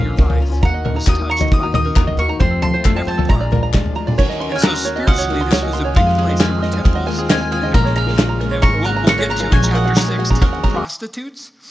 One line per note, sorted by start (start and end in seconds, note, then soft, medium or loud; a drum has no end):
0.00 0.16 A#1 medium
0.00 0.16 F3 medium
0.00 0.17 A#3 medium
0.00 0.17 C#4 medium
0.00 0.18 F4 medium
0.00 0.37 F5 medium
0.16 0.60 C#2 loud
0.16 0.39 A#2 medium
0.16 0.37 F3 medium
0.16 0.39 A#3 medium
0.16 0.40 C#4 medium
0.16 0.41 F4 medium
0.16 kick loud
0.30 floor tom medium
0.39 0.51 F3 medium
0.39 0.51 A#3 medium
0.39 0.50 C#4 medium
0.39 0.48 F4 medium
0.50 0.61 A#3 soft
0.50 0.63 C#4 soft
0.50 0.62 F4 medium
0.61 1.04 D#2 loud
0.61 0.95 D#3 medium
0.61 0.96 A#3 medium
0.61 0.95 D#4 medium
0.61 0.93 F#4 medium
0.61 1.09 F#5 medium
0.61 0.95 A#5 medium
0.61 kick loud
0.61 floor tom medium
0.74 1.06 D#5 medium
0.85 1.29 A#4 medium
0.85 floor tom medium
0.85 mid tom medium
0.95 1.06 A#3 soft
0.95 1.06 D#4 soft
0.95 1.06 F#4 soft
0.95 1.28 A#5 medium
1.06 1.49 D#2 medium
1.06 1.17 D#3 medium
1.06 1.18 A#3 medium
1.06 1.18 D#4 medium
1.06 1.16 F#4 medium
1.06 1.40 D#5 medium
1.06 1.31 D#6 loud
1.06 kick loud
1.06 clap medium
1.17 1.41 A#3 soft
1.17 1.40 D#4 soft
1.17 1.38 F#4 medium
1.30 1.62 A#5 medium
1.30 1.53 C#6 loud
1.39 1.64 A#3 soft
1.39 1.62 D#4 soft
1.39 1.60 F#4 medium
1.39 1.73 D#5 medium
1.39 floor tom medium
1.51 1.93 D#2 loud
1.51 1.73 D#6 medium
1.51 kick loud
1.61 1.73 A#3 soft
1.61 1.74 D#4 medium
1.61 1.73 F#4 medium
1.61 1.95 A#5 medium
1.72 1.94 D#3 medium
1.72 1.95 A#3 medium
1.72 1.96 D#4 medium
1.72 1.97 F#4 medium
1.72 2.06 D#5 medium
1.72 2.15 D#6 loud
1.72 floor tom medium
1.72 mid tom medium
1.86 2.17 A#4 medium
1.96 2.16 D#2 medium
1.96 2.16 D#3 medium
1.96 2.18 A#3 medium
1.96 2.18 D#4 medium
1.96 2.19 F#4 medium
1.96 2.28 A#5 medium
1.96 kick loud
1.96 clap medium
2.07 2.39 D#5 medium
2.07 floor tom medium
2.17 2.38 D#2 medium
2.17 2.29 D#3 medium
2.17 2.29 A#3 medium
2.17 2.29 D#4 medium
2.17 2.40 A#4 medium
2.17 2.40 C#6 medium
2.21 2.27 F#4 medium
2.28 2.41 A#3 soft
2.28 2.41 D#4 soft
2.28 2.40 F#4 medium
2.28 2.40 A#5 medium
2.39 2.73 F2 medium
2.39 2.61 F2 loud
2.39 2.73 C3 medium
2.39 2.74 F3 medium
2.39 2.74 A3 medium
2.39 2.73 C4 medium
2.39 2.72 F4 medium
2.39 2.73 C5 medium
2.39 2.61 C6 medium
2.39 kick loud
2.39 floor tom medium
2.51 2.84 A4 medium
2.62 2.72 F3 loud
2.62 2.95 A5 medium
2.62 3.08 C6 medium
2.62 floor tom medium
2.73 2.84 F3 soft
2.73 2.84 A3 soft
2.73 2.85 C4 soft
2.73 2.84 F4 medium
2.73 3.06 C5 medium
2.84 2.95 F2 medium
2.84 3.06 F2 medium
2.84 2.96 C3 medium
2.84 2.96 F3 medium
2.84 2.96 A3 medium
2.84 2.95 C4 medium
2.84 2.94 F4 medium
2.84 3.16 A4 medium
2.84 kick loud
2.84 clap medium
2.95 3.28 F3 soft
2.95 3.30 A3 soft
2.95 3.29 C4 medium
2.95 3.29 F4 medium
2.95 3.29 A5 medium
3.07 3.28 F2 medium
3.07 3.29 C5 medium
3.07 3.30 A5 medium
3.17 3.29 A4 medium
3.17 floor tom medium
3.28 3.71 A#1 medium
3.28 3.40 A#2 medium
3.28 3.40 F3 medium
3.28 3.41 G#3 medium
3.28 3.41 D4 medium
3.28 3.39 F4 medium
3.28 3.62 A#5 medium
3.28 3.71 A#5 medium
3.28 kick loud
3.40 3.51 G#3 soft
3.40 3.52 D4 soft
3.40 3.51 F4 medium
3.40 3.73 D5 medium
3.51 3.73 F3 medium
3.51 3.74 G#3 medium
3.51 3.74 D4 medium
3.51 3.75 F4 medium
3.51 3.96 A#4 medium
3.51 floor tom medium
3.51 mid tom medium
3.63 3.95 A#5 medium
3.73 4.16 D2 loud
3.73 3.96 A#2 medium
3.73 3.94 F3 medium
3.73 3.95 G#3 medium
3.73 3.96 D4 medium
3.73 3.97 F4 medium
3.73 4.06 D5 medium
3.73 kick loud
3.73 snare medium
3.73 clap medium
3.73 mid tom medium
3.86 floor tom medium
3.95 4.06 F3 medium
3.95 4.07 G#3 medium
3.95 4.08 D4 medium
3.95 4.06 F4 medium
3.95 4.18 A#5 medium
4.07 4.18 G#3 soft
4.07 4.18 D4 medium
4.07 4.18 F4 medium
4.07 4.18 D5 medium
4.07 mid tom medium
4.17 5.03 D#2 medium
4.17 4.51 D#3 medium
4.17 7.70 D#3 medium
4.17 4.51 A#3 medium
4.17 5.94 C#4 medium
4.17 4.52 C#4 medium
4.17 5.94 F#4 medium
4.17 4.49 F#4 loud
4.17 4.51 C#5 medium
4.17 kick loud
4.17 crash loud
4.29 4.74 D#5 medium
4.29 snare soft
4.40 4.72 C6 medium
4.40 ride medium
4.50 4.62 A#3 soft
4.50 4.63 C#4 soft
4.50 4.62 F#4 medium
4.50 4.84 C#5 medium
4.56 4.62 G#5 medium
4.56 4.62 F6 medium
4.61 4.83 D#3 medium
4.61 4.84 A#3 medium
4.61 4.85 C#4 medium
4.61 4.86 F#4 medium
4.61 5.09 A#5 loud
4.61 5.03 F#6 medium
4.61 snare loud
4.61 clap medium
4.61 ride medium
4.74 5.06 C6 medium
4.84 4.96 D#3 medium
4.84 4.96 A#3 medium
4.84 4.97 C#4 medium
4.84 4.94 F#4 medium
4.84 5.17 C#5 medium
4.84 ride medium
4.96 5.29 A#3 soft
4.96 5.29 C#4 medium
4.96 5.29 F#4 medium
4.96 5.40 D#5 medium
5.07 5.92 C#2 medium
5.07 5.96 F#5 medium
5.07 5.40 C6 medium
5.07 5.92 D#6 medium
5.07 kick loud
5.07 ride medium
5.18 5.51 C#5 medium
5.28 5.40 D#3 medium
5.28 5.40 A#3 medium
5.28 5.40 C#4 medium
5.28 5.37 F#4 medium
5.28 ride medium
5.39 5.50 A#3 soft
5.39 5.51 C#4 soft
5.39 5.50 F#4 soft
5.39 5.72 C6 medium
5.50 5.62 D#3 medium
5.50 5.62 A#3 medium
5.50 5.63 C#4 medium
5.50 5.61 F#4 medium
5.50 5.83 C#5 medium
5.50 snare loud
5.50 clap medium
5.50 ride medium
5.62 5.73 A#3 soft
5.62 5.74 C#4 medium
5.62 5.73 F#4 medium
5.62 5.96 D#5 medium
5.73 5.84 D#3 medium
5.73 5.85 A#3 medium
5.73 5.84 C#4 medium
5.73 5.82 F#4 medium
5.73 5.96 C6 medium
5.73 ride medium
5.84 5.95 A#3 soft
5.84 5.96 C#4 medium
5.84 5.95 F#4 medium
5.84 5.96 C#5 medium
5.94 6.28 F2 medium
5.94 6.81 F2 loud
5.94 6.28 C3 medium
5.94 6.29 D#3 medium
5.94 7.72 G#3 medium
5.94 6.29 G#3 medium
5.94 6.27 C4 medium
5.94 7.72 F4 medium
5.94 6.26 F4 medium
5.94 6.37 F5 medium
5.94 6.38 C6 medium
5.94 kick loud
5.94 ride medium
6.07 6.38 G#5 medium
6.07 snare soft
6.18 6.50 G#4 medium
6.18 ride medium
6.27 6.39 D#3 soft
6.27 6.39 G#3 soft
6.27 6.40 C4 soft
6.27 6.39 F4 medium
6.27 6.61 D#5 medium
6.39 6.62 F2 medium
6.39 6.62 C3 medium
6.39 6.60 D#3 medium
6.39 6.62 G#3 medium
6.39 6.63 C4 medium
6.39 6.63 F4 medium
6.39 6.72 G#5 medium
6.39 7.26 G#5 medium
6.39 7.25 F6 medium
6.39 snare loud
6.39 clap medium
6.39 ride medium
6.51 6.83 G#4 medium
6.61 6.73 D#3 medium
6.61 6.74 G#3 medium
6.61 6.73 C4 medium
6.61 6.72 F4 medium
6.61 6.94 D#5 medium
6.61 snare soft
6.61 ride medium
6.73 7.05 D#3 soft
6.73 7.06 G#3 soft
6.73 7.07 C4 soft
6.73 7.07 F4 medium
6.73 7.06 G#5 medium
6.84 7.70 D#2 medium
6.84 7.17 G#4 medium
6.84 kick loud
6.84 ride medium
6.95 7.29 D#5 medium
7.06 7.18 D#3 medium
7.06 7.18 G#3 medium
7.06 7.17 C4 medium
7.06 7.16 F4 medium
7.06 7.40 G#5 medium
7.06 ride medium
7.17 7.28 D#3 soft
7.17 7.29 G#3 soft
7.17 7.29 C4 medium
7.17 7.29 F4 medium
7.17 7.51 G#4 medium
7.28 7.40 F2 medium
7.28 7.40 C3 medium
7.28 7.40 D#3 medium
7.28 7.41 G#3 medium
7.28 7.40 C4 medium
7.28 7.39 F4 medium
7.28 7.62 D#5 medium
7.28 7.51 G#5 medium
7.28 7.50 F6 medium
7.28 snare loud
7.28 clap loud
7.28 ride medium
7.40 7.50 D#3 soft
7.40 7.52 G#3 soft
7.40 7.52 C4 soft
7.40 7.51 F4 medium
7.40 7.74 G#5 medium
7.51 7.62 D#3 medium
7.51 7.63 G#3 medium
7.51 7.63 C4 medium
7.51 7.62 F4 medium
7.51 7.74 G#4 medium
7.51 7.74 G#5 medium
7.51 7.72 F6 medium
7.51 ride medium
7.63 7.75 D#3 soft
7.63 7.74 G#3 medium
7.63 7.75 C4 soft
7.63 7.74 F4 medium
7.63 7.74 D#5 medium
7.73 8.59 A#1 loud
7.73 8.07 A#2 medium
7.73 9.50 C#3 medium
7.73 8.08 F3 medium
7.73 8.08 G#3 medium
7.73 10.85 A#3 medium
7.73 8.07 C#4 medium
7.73 8.05 F4 medium
7.73 10.85 G#4 medium
7.73 8.06 A#4 medium
7.73 7.94 A#5 loud
7.73 7.95 F6 medium
7.73 kick loud
7.73 ride medium
7.85 8.30 C#5 medium
7.85 snare soft
7.96 8.37 A#5 medium
7.96 8.28 A#5 medium
7.96 8.39 F6 medium
7.96 ride medium
8.07 8.19 G#3 soft
8.07 8.19 C#4 soft
8.07 8.18 F4 medium
8.07 8.39 A#4 medium
8.07 snare soft
8.18 8.41 A#2 medium
8.18 8.39 F3 medium
8.18 8.41 G#3 medium
8.18 8.42 C#4 medium
8.18 8.42 F4 medium
8.18 snare loud
8.18 clap medium
8.18 ride medium
8.29 8.61 A#5 medium
8.40 8.83 F3 medium
8.40 8.85 G#3 medium
8.40 8.86 C#4 medium
8.40 8.87 F4 medium
8.40 8.72 A#4 medium
8.40 ride medium
8.51 8.96 C#5 medium
8.62 9.48 G#1 medium
8.62 8.95 A#5 medium
8.62 8.83 C#6 loud
8.62 8.84 A#6 medium
8.62 kick loud
8.62 ride medium
8.74 9.06 A#4 medium
8.85 9.07 F3 medium
8.85 9.08 G#3 medium
8.85 9.08 C#4 medium
8.85 9.08 F4 medium
8.85 9.08 A#5 medium
8.85 9.06 F#6 medium
8.85 ride medium
8.96 9.29 A#5 medium
9.07 9.19 A#2 medium
9.07 9.19 F3 medium
9.07 9.19 G#3 medium
9.07 9.19 C#4 medium
9.07 9.17 F4 medium
9.07 9.39 A#4 medium
9.07 9.29 C#6 medium
9.07 9.28 A#6 medium
9.07 snare loud
9.07 clap loud
9.07 ride medium
9.19 9.29 G#3 soft
9.19 9.30 C#4 soft
9.19 9.30 F4 medium
9.19 9.52 C#5 medium
9.29 9.40 F3 medium
9.29 9.41 G#3 medium
9.29 9.40 C#4 medium
9.29 9.39 F4 medium
9.29 9.52 A#5 medium
9.29 9.53 A#5 medium
9.29 9.51 F#6 medium
9.29 ride medium
9.40 9.52 G#3 soft
9.40 9.52 C#4 medium
9.40 9.52 F4 medium
9.40 9.52 A#4 medium
9.52 10.38 A#1 loud
9.52 9.85 A#2 medium
9.52 10.85 F#3 medium
9.52 9.86 F#3 medium
9.52 9.86 G#3 medium
9.52 9.85 C#4 medium
9.52 9.83 F#4 medium
9.52 9.73 G#5 loud
9.52 9.73 C#6 medium
9.52 kick loud
9.52 ride medium
9.63 9.95 A#5 medium
9.74 10.07 A#4 medium
9.74 9.98 F#5 medium
9.74 9.96 D#6 medium
9.74 ride medium
9.85 9.96 G#3 soft
9.85 9.96 C#4 soft
9.85 9.96 F#4 soft
9.85 10.18 F#5 medium
9.95 10.18 A#2 medium
9.95 10.17 F#3 medium
9.95 10.18 G#3 medium
9.95 10.19 C#4 medium
9.95 10.20 F#4 medium
9.95 10.39 G#5 medium
9.95 10.29 A#5 loud
9.95 10.39 C#6 medium
9.95 snare loud
9.95 clap medium
9.95 ride medium
10.08 10.40 A#4 medium
10.18 10.30 F#3 medium
10.18 10.30 G#3 medium
10.18 10.30 C#4 medium
10.18 10.28 F#4 medium
10.18 10.51 F#5 medium
10.18 ride medium
10.30 10.63 G#3 soft
10.30 10.64 C#4 soft
10.30 10.63 F#4 medium
10.30 10.62 A#5 medium
10.30 kick medium
10.42 10.85 D#2 medium
10.42 10.73 A#4 medium
10.42 kick loud
10.42 ride medium
10.53 10.85 F#5 medium
10.63 10.75 F#3 medium
10.63 10.75 G#3 medium
10.63 10.75 C#4 medium
10.63 10.73 F#4 medium
10.63 10.85 A#5 medium
10.63 kick medium
10.63 ride medium
10.74 10.85 G#3 soft
10.74 10.85 C#4 soft
10.74 10.85 F#4 medium
10.74 10.85 A#4 medium